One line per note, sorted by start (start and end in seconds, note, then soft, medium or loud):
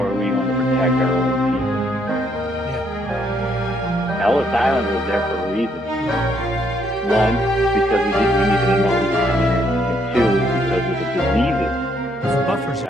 0.07 1.55 C2 medium
0.07 1.59 C3 medium
0.07 1.58 C4 medium
0.07 1.61 C4 medium
0.07 1.55 C4 medium
0.07 1.59 C4 medium
0.07 1.58 C4 medium
0.07 1.56 C4 medium
0.07 1.58 C5 medium
0.07 1.55 C5 medium
1.58 2.09 G#1 medium
1.58 2.08 G#2 medium
1.58 2.08 G#3 medium
1.58 2.07 G#3 medium
1.58 2.08 G#3 medium
1.58 2.08 G#4 medium
1.58 2.06 G#4 medium
1.58 2.10 G#4 medium
2.07 3.05 D#2 medium
2.07 2.26 D#3 medium
2.07 2.15 C4 medium
2.07 3.05 A#4 medium
2.07 3.06 A#4 medium
2.07 2.34 C5 medium
2.07 2.33 C5 medium
2.07 3.05 D#5 medium
2.07 2.26 D#5 medium
2.07 3.06 D#5 medium
2.07 2.25 G5 medium
2.07 3.06 G5 medium
2.07 3.11 G5 medium
2.32 2.82 A#3 medium
2.32 2.84 A#4 medium
2.32 2.86 A#4 medium
2.83 3.08 G#3 medium
2.83 3.09 G#4 medium
2.83 3.12 G#4 medium
3.07 4.09 A#1 medium
3.07 3.27 F3 medium
3.07 3.84 G3 medium
3.07 3.85 G4 medium
3.07 3.84 G4 medium
3.07 4.07 A#4 medium
3.07 4.08 A#4 medium
3.07 3.27 D5 medium
3.07 4.10 D5 medium
3.07 4.11 F5 medium
3.07 3.25 G#5 medium
3.07 4.10 G#5 medium
3.83 4.08 F3 medium
3.83 3.92 F4 medium
3.83 3.91 F4 medium
4.08 6.05 D#2 medium
4.08 5.59 G3 medium
4.08 4.27 G3 medium
4.08 5.57 G4 medium
4.08 6.05 A#4 medium
4.08 5.91 A#4 medium
4.08 6.05 D#5 medium
4.08 5.93 D#5 medium
4.08 5.91 D#5 medium
4.08 4.28 D#5 medium
4.08 4.26 G5 medium
4.08 6.07 G5 medium
5.08 5.27 G3 medium
5.08 5.26 D#5 medium
5.08 5.26 G5 medium
5.83 6.07 D#4 loud
5.83 6.07 D#5 medium
5.83 6.10 D#5 medium
6.08 6.50 A#1 medium
6.08 6.26 G3 medium
6.08 6.17 C#4 loud
6.08 8.08 A#4 medium
6.08 6.32 A#4 medium
6.08 6.25 C#5 medium
6.08 8.08 C#5 medium
6.08 6.32 C#5 medium
6.08 6.35 C#5 medium
6.08 6.32 G5 medium
6.08 6.26 G5 medium
6.08 8.09 G5 medium
6.33 6.83 F4 loud
6.33 6.83 F5 medium
6.33 6.84 F5 medium
6.84 7.11 G4 medium
6.84 6.90 G5 medium
6.84 7.10 G5 medium
7.08 7.54 A#1 medium
7.08 7.29 G3 medium
7.08 7.36 F4 loud
7.08 7.34 A#4 medium
7.08 7.34 C#5 medium
7.08 7.28 C#5 medium
7.08 7.36 F5 medium
7.08 7.27 G5 medium
7.08 7.35 G5 medium
7.34 7.86 G4 loud
7.34 7.87 G5 loud
7.87 8.13 G#4 loud
7.87 8.13 G#5 loud
8.11 8.54 B1 loud
8.11 8.31 G#3 medium
8.11 8.88 G4 loud
8.11 9.61 G#4 loud
8.11 8.36 G#4 medium
8.11 9.64 D5 medium
8.11 8.36 D5 medium
8.11 8.31 D5 medium
8.11 8.36 F5 medium
8.11 9.35 F5 medium
8.11 8.31 F5 medium
8.11 8.88 G5 loud
8.11 8.89 G5 loud
8.88 9.13 F4 loud
8.88 9.13 F5 loud
8.88 8.95 F5 medium
9.13 9.56 B1 medium
9.13 9.32 G#3 medium
9.13 9.64 E4 loud
9.13 9.37 G#4 medium
9.13 9.37 D5 medium
9.13 9.32 D5 medium
9.13 9.64 E5 loud
9.13 9.65 E5 loud
9.13 9.37 F5 medium
9.13 9.32 F5 medium
9.64 10.15 B3 loud
9.64 10.15 G#4 medium
9.64 10.16 B4 medium
9.64 10.18 B4 medium
9.64 10.15 D5 medium
9.64 10.19 F5 medium
10.14 10.58 C2 medium
10.14 10.89 C3 medium
10.14 10.34 G3 medium
10.14 10.39 G4 medium
10.14 11.18 G4 medium
10.14 10.42 G4 loud
10.14 10.34 C5 medium
10.14 11.18 E5 medium
10.14 10.33 E5 medium
10.14 10.39 E5 medium
10.14 10.39 G5 medium
10.14 10.41 G5 loud
10.14 10.44 G5 loud
10.14 11.19 G5 medium
10.42 10.92 F4 loud
10.42 10.92 F5 loud
10.42 10.95 F5 medium
10.92 11.18 E4 medium
10.92 11.18 E5 medium
10.92 11.19 E5 loud
11.17 11.62 C#2 medium
11.17 11.36 F3 medium
11.17 11.44 C#4 medium
11.17 12.21 A#4 medium
11.17 11.42 A#4 medium
11.17 11.36 A#4 medium
11.17 11.44 C#5 medium
11.17 11.36 F5 medium
11.17 11.42 F5 medium
11.17 12.21 F5 medium
11.17 12.22 F5 medium
11.43 11.97 C4 medium
11.43 11.95 C5 medium
11.43 11.98 C5 medium
11.96 12.23 A#3 medium
11.96 12.04 A#4 medium
11.96 12.24 A#4 medium
12.21 12.67 C2 medium
12.21 12.86 C3 medium
12.21 12.42 F3 medium
12.21 12.75 C#4 medium
12.21 12.47 G#4 medium
12.21 12.75 G#4 medium
12.21 12.42 G#4 medium
12.21 12.74 C#5 medium
12.21 12.57 C#5 medium
12.21 12.48 F5 medium
12.21 12.75 F5 medium
12.21 12.42 F5 medium
12.21 12.48 F5 medium
12.21 12.76 F5 medium
12.76 12.86 C4 medium
12.76 12.86 G#4 medium
12.76 12.86 C5 medium
12.76 12.86 F5 medium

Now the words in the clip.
are we going to protect our own people? Yeah. Ellis Island was there for a reason. Right. One, because we we needed to know who was coming in, and two, because of the diseases it was a buffer zone